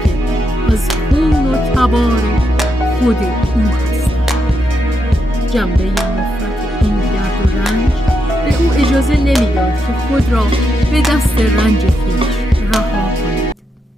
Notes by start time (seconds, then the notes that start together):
Already playing: E3 B3 D#4 F#4 G#4
0.05 E1, kick, closed hi-hat
0.27 closed hi-hat
0.48 closed hi-hat
0.69 E1, kick, open hi-hat
0.90 clap, closed hi-hat
1.11 E1, kick
1.32 E1 F#5, kick, closed hi-hat
1.53 D#1 E5, closed hi-hat
1.74 B1 A#3 C#4 A#4 D#5, kick, closed hi-hat
1.96 closed hi-hat
2.03 closed hi-hat
2.10 closed hi-hat
2.17 closed hi-hat
2.38 B1, kick
2.59 D#5, clap
2.80 F#5
3.01 closed hi-hat
3.22 closed hi-hat
3.43 B1, kick, closed hi-hat
3.65 closed hi-hat
3.72 closed hi-hat
3.79 closed hi-hat
3.86 closed hi-hat
4.07 B1, kick
4.28 clap, closed hi-hat
4.49 B1, kick
4.70 closed hi-hat
4.91 closed hi-hat
5.12 E1 E3 B3 D#4 F#4 G#4 F#5, kick, closed hi-hat
5.34 closed hi-hat
5.41 closed hi-hat
5.48 closed hi-hat
5.55 closed hi-hat
5.76 D#1, kick
5.97 E5, clap, closed hi-hat
6.17 G#5
6.39 closed hi-hat
6.60 closed hi-hat
6.81 E1, kick, closed hi-hat
7.03 closed hi-hat
7.24 closed hi-hat
7.45 E1, kick
7.66 clap, closed hi-hat
7.87 E1, kick
8.08 E1 F#5, kick, closed hi-hat
8.29 D#1 E5, closed hi-hat
8.50 B1 A#3 B3 D#4, kick, crash
8.72 closed hi-hat
8.79 closed hi-hat
8.83 cross-stick, closed hi-hat
8.93 closed hi-hat
9.14 B1, kick
9.35 D#5, clap
9.56 F#5
9.77 closed hi-hat
9.99 closed hi-hat
10.20 B1, kick, closed hi-hat
10.41 closed hi-hat
10.48 closed hi-hat
10.52 cross-stick, closed hi-hat
10.62 closed hi-hat
10.83 B1, kick
11.04 clap, closed hi-hat
11.25 B1, kick
11.37 cross-stick
11.47 closed hi-hat
11.58 cross-stick
11.68 closed hi-hat
11.88 E1 E3 B3 D#4 F#4 G#4, kick, closed hi-hat
12.10 closed hi-hat
12.17 closed hi-hat
12.21 cross-stick, closed hi-hat
12.31 closed hi-hat
12.52 D#1, kick
12.73 E5, clap, closed hi-hat
12.94 G#5
13.15 closed hi-hat
13.37 closed hi-hat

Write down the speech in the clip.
که از خون و تبار خود او هستند. جنبه مفرت این درد و رنج به او اجازه نمی‌داد که خود را به دست رنج خیش رها کند.